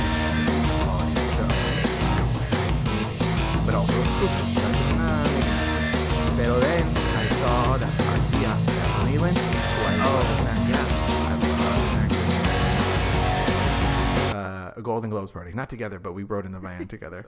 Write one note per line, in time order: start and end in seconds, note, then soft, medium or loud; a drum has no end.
0.00 0.11 D#3 medium
0.00 0.12 A#3 medium
0.00 0.12 D#4 loud
0.13 0.36 D#2 medium
0.13 0.29 D#3 medium
0.13 0.29 A#3 medium
0.13 0.29 D#4 medium
0.30 0.45 D#3 medium
0.30 0.46 A#3 medium
0.47 0.59 D#2 medium
0.47 0.62 D#3 medium
0.47 0.63 A#3 medium
0.47 snare loud
0.47 open hi-hat medium
0.64 0.76 D#2 medium
0.64 0.80 D#3 medium
0.64 0.80 A#3 medium
0.64 0.81 D#4 loud
0.64 kick medium
0.81 0.93 D#2 medium
0.81 0.97 D#3 medium
0.81 0.97 A#3 medium
0.81 kick loud
0.81 open hi-hat medium
0.99 1.10 D#2 medium
0.99 1.14 D#3 medium
0.99 1.14 A#3 medium
1.16 1.39 C#2 medium
1.16 1.31 D#3 medium
1.16 1.31 A#3 medium
1.16 snare loud
1.16 open hi-hat medium
1.33 1.48 D#3 medium
1.33 1.49 A#3 medium
1.33 kick medium
1.50 1.61 B1 medium
1.50 1.66 B2 loud
1.50 1.66 D#3 medium
1.50 1.67 F#3 loud
1.50 kick loud
1.50 crash loud
1.67 1.79 B1 medium
1.67 1.83 B2 medium
1.67 1.83 D#3 medium
1.84 1.96 B1 medium
1.84 2.00 B2 medium
1.84 2.00 D#3 medium
1.84 snare loud
1.84 open hi-hat medium
2.01 2.13 B1 medium
2.01 2.17 B2 medium
2.01 2.17 D#3 medium
2.01 2.17 F#3 medium
2.01 kick medium
2.17 2.30 B1 medium
2.17 2.34 B2 medium
2.17 2.34 D#3 medium
2.17 kick loud
2.17 open hi-hat medium
2.34 2.46 B1 medium
2.34 2.50 B2 medium
2.34 2.50 D#3 medium
2.51 2.63 F#2 medium
2.51 2.67 B2 medium
2.51 2.67 D#3 medium
2.51 snare loud
2.51 open hi-hat medium
2.69 2.81 B1 medium
2.69 2.85 B2 medium
2.69 2.85 D#3 medium
2.69 kick medium
2.85 3.09 A1 medium
2.85 3.02 A2 medium
2.85 3.02 E3 medium
2.85 3.03 A3 loud
2.85 kick loud
2.85 open hi-hat medium
3.03 3.19 A2 medium
3.03 3.19 E3 medium
3.20 3.31 A1 medium
3.20 3.35 A2 medium
3.20 3.36 E3 medium
3.20 snare loud
3.20 open hi-hat medium
3.37 3.49 A1 medium
3.37 3.53 A2 medium
3.37 3.53 E3 medium
3.37 3.54 A3 medium
3.37 kick medium
3.54 3.66 A1 loud
3.54 3.70 A2 medium
3.54 3.70 E3 medium
3.54 kick loud
3.54 open hi-hat medium
3.71 3.83 A1 medium
3.71 3.87 A2 medium
3.71 3.87 E3 medium
3.88 4.00 A1 medium
3.88 4.04 A2 medium
3.88 4.04 E3 medium
3.88 snare loud
3.88 open hi-hat medium
4.05 4.17 F#1 medium
4.05 4.21 F#3 medium
4.05 4.21 A#3 loud
4.05 4.22 C#4 loud
4.05 kick loud
4.22 4.34 F#1 medium
4.22 4.38 F#3 medium
4.22 4.38 A#3 loud
4.22 4.39 C#4 medium
4.22 open hi-hat medium
4.39 4.51 F#1 medium
4.39 4.54 F#3 medium
4.39 4.55 A#3 medium
4.55 4.68 F#1 medium
4.55 4.71 F#3 medium
4.55 4.72 A#3 medium
4.55 snare loud
4.55 open hi-hat medium
4.73 4.85 F#1 medium
4.73 4.89 F#3 medium
4.73 4.90 A#3 loud
4.73 4.90 C#4 medium
4.73 kick medium
4.90 5.02 F#1 loud
4.90 5.06 F#3 medium
4.90 5.06 A#3 medium
4.90 kick loud
4.90 open hi-hat medium
5.08 5.19 F#1 medium
5.08 5.23 F#3 medium
5.08 5.24 A#3 medium
5.25 5.37 D2 medium
5.25 5.40 F#3 medium
5.25 5.40 A#3 medium
5.25 snare loud
5.25 open hi-hat medium
5.41 5.53 D#2 medium
5.41 5.58 D#3 medium
5.41 5.58 A#3 medium
5.41 5.58 D#4 loud
5.41 kick loud
5.41 crash medium
5.59 5.82 D#2 medium
5.59 5.75 D#3 medium
5.59 5.75 A#3 medium
5.59 5.75 D#4 medium
5.76 5.91 D#3 medium
5.76 5.92 A#3 medium
5.92 6.04 D#2 medium
5.92 6.08 D#3 medium
5.92 6.09 A#3 medium
5.92 snare loud
5.92 open hi-hat medium
6.10 6.22 D#2 medium
6.10 6.26 D#3 medium
6.10 6.26 A#3 loud
6.10 6.26 D#4 medium
6.10 kick medium
6.27 6.39 D#2 medium
6.27 6.43 D#3 medium
6.27 6.43 A#3 medium
6.27 kick loud
6.27 open hi-hat medium
6.44 6.56 D#2 medium
6.44 6.60 D#3 medium
6.44 6.60 A#3 medium
6.61 6.85 D#2 medium
6.61 6.77 D#3 medium
6.61 6.77 A#3 medium
6.61 snare loud
6.61 open hi-hat medium
6.79 6.94 D#3 medium
6.79 6.95 A#3 medium
6.79 kick medium
6.96 7.08 B1 medium
6.96 7.12 B2 medium
6.96 7.12 D#3 medium
6.96 7.12 F#3 medium
6.96 kick loud
6.96 crash medium
7.13 7.24 B1 medium
7.13 7.29 B2 medium
7.13 7.29 D#3 medium
7.30 7.41 B1 medium
7.30 7.46 B2 medium
7.30 7.46 D#3 medium
7.30 snare loud
7.30 open hi-hat medium
7.47 7.59 B1 medium
7.47 7.63 B2 medium
7.47 7.64 D#3 loud
7.47 7.64 F#3 loud
7.47 kick medium
7.64 7.76 B1 loud
7.64 7.80 B2 medium
7.64 7.81 D#3 medium
7.64 kick loud
7.64 open hi-hat medium
7.82 7.93 B1 medium
7.82 7.97 B2 medium
7.82 7.97 D#3 medium
7.99 8.10 F#2 medium
7.99 8.14 B2 medium
7.99 8.14 D#3 medium
7.99 snare loud
7.99 open hi-hat medium
8.16 8.28 B1 medium
8.16 8.31 B2 medium
8.16 8.32 D#3 medium
8.16 kick medium
8.33 8.56 A1 medium
8.33 8.49 A2 medium
8.33 8.50 E3 medium
8.33 8.50 A3 loud
8.33 kick loud
8.33 open hi-hat medium
8.51 8.66 A2 medium
8.51 8.66 E3 medium
8.67 8.79 A1 medium
8.67 8.83 A2 medium
8.67 8.83 E3 medium
8.67 snare loud
8.67 open hi-hat medium
8.84 8.96 A1 medium
8.84 9.00 A2 medium
8.84 9.01 E3 medium
8.84 9.01 A3 loud
8.84 kick medium
9.01 9.13 A1 loud
9.01 9.17 A2 medium
9.01 9.17 E3 medium
9.01 kick loud
9.01 open hi-hat medium
9.19 9.31 A1 medium
9.19 9.34 A2 medium
9.19 9.34 E3 medium
9.35 9.47 A1 medium
9.35 9.52 A2 medium
9.35 9.52 E3 medium
9.35 snare loud
9.35 open hi-hat medium
9.52 9.64 F#1 medium
9.52 9.68 F#3 medium
9.52 9.69 A#3 medium
9.52 9.70 C#4 loud
9.52 kick loud
9.52 crash loud
9.69 9.82 F#1 medium
9.69 9.86 F#3 medium
9.69 9.86 A#3 medium
9.69 9.87 C#4 loud
9.86 9.98 F#1 medium
9.86 10.03 F#3 medium
9.86 10.03 A#3 medium
10.03 10.15 F#1 medium
10.03 10.19 F#3 medium
10.03 10.20 A#3 medium
10.03 snare loud
10.03 open hi-hat medium
10.21 10.33 F#1 medium
10.21 10.37 F#3 medium
10.21 10.37 A#3 medium
10.21 10.38 C#4 loud
10.21 kick medium
10.38 10.50 F#1 loud
10.38 10.54 F#3 medium
10.38 10.54 A#3 medium
10.38 kick loud
10.38 open hi-hat medium
10.55 10.67 F#1 medium
10.55 10.71 F#3 medium
10.55 10.71 A#3 medium
10.73 10.84 C#2 medium
10.73 10.88 F#3 medium
10.73 10.89 A#3 medium
10.73 snare loud
10.73 open hi-hat medium
10.89 11.02 D#2 medium
10.89 11.06 D#3 medium
10.89 11.06 A#3 medium
10.89 11.06 D#4 medium
10.89 kick loud
11.07 11.31 D#2 medium
11.07 11.23 D#3 medium
11.07 11.24 A#3 medium
11.07 11.24 D#4 loud
11.07 snare medium
11.25 11.40 D#3 medium
11.25 11.40 A#3 medium
11.42 11.54 D#2 medium
11.42 11.57 D#3 medium
11.42 11.57 A#3 medium
11.42 snare medium
11.58 11.70 D#2 medium
11.58 11.75 D#3 medium
11.58 11.75 A#3 medium
11.58 11.75 D#4 medium
11.58 snare medium
11.76 11.88 C#2 medium
11.76 11.92 C#3 medium
11.76 11.92 F3 medium
11.76 11.92 G#3 loud
11.76 kick loud
11.76 snare medium
11.93 12.05 C#2 medium
11.93 12.08 C#3 medium
11.93 12.09 F3 medium
12.10 12.33 F2 medium
12.10 12.25 C#3 medium
12.10 12.26 F3 medium
12.10 snare medium
12.27 12.43 C#3 medium
12.27 12.43 F3 medium
12.27 snare medium
12.44 12.61 F#1 medium
12.44 12.78 F#2 loud
12.44 12.77 C#3 loud
12.44 12.79 F#3 medium
12.44 12.79 A#3 loud
12.44 12.80 C#4 loud
12.44 12.79 F#4 loud
12.44 kick loud
12.44 crash loud
12.44 crash medium
12.62 12.78 C#2 medium
12.62 kick medium
12.78 12.95 F#1 medium
12.78 12.95 F#2 medium
12.78 12.95 C#3 medium
12.78 12.97 F#3 medium
12.78 12.96 A#3 medium
12.78 12.97 C#4 medium
12.78 12.97 F#4 medium
12.78 snare loud
12.78 crash medium
12.96 13.12 F#1 medium
12.96 13.12 F#2 medium
12.96 13.13 C#3 medium
12.96 13.14 F#3 medium
12.96 13.13 A#3 medium
12.96 13.14 C#4 loud
12.96 13.14 F#4 medium
12.96 kick medium
13.13 13.29 F#1 medium
13.13 13.46 F#2 medium
13.13 13.47 C#3 loud
13.13 13.48 F#3 loud
13.13 13.48 A#3 medium
13.13 13.48 C#4 loud
13.13 13.48 F#4 loud
13.13 kick loud
13.13 crash medium
13.30 13.46 F#1 medium
13.47 13.64 F#1 medium
13.47 13.63 F#2 medium
13.47 13.64 C#3 medium
13.47 13.65 F#3 medium
13.47 13.65 A#3 loud
13.47 13.65 C#4 loud
13.47 13.65 F#4 loud
13.47 snare loud
13.47 crash medium
13.64 13.80 F#1 medium
13.64 13.80 F#2 medium
13.64 13.81 C#3 medium
13.64 13.82 F#3 medium
13.64 13.82 A#3 medium
13.64 13.82 C#4 medium
13.64 13.82 F#4 medium
13.64 kick loud
13.81 13.97 F#1 medium
13.81 14.15 F#2 loud
13.81 14.15 C#3 loud
13.81 14.17 F#3 loud
13.81 14.16 A#3 loud
13.81 14.17 C#4 loud
13.81 14.17 F#4 loud
13.81 kick loud
13.81 crash medium
13.99 14.15 F#1 medium
13.99 kick medium
14.15 14.32 F#1 medium
14.15 14.32 F#2 medium
14.15 14.32 C#3 medium
14.15 14.32 F#3 medium
14.15 14.32 A#3 medium
14.15 14.32 C#4 medium
14.15 14.32 F#4 loud
14.15 snare loud
14.15 crash medium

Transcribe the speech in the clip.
tweeting about this and the quality of the show. And I was like, ay, maybe. But also spooky. So I said, nah, maybe not. Pero then I saw that our tia, Melanie Lynskey, who I love Oh, as an actress, yeah. Mm-hmm. I love as an actress. One time we went to an Oscars party, uh, a Golden Globes party, not together, but we rode in the van together.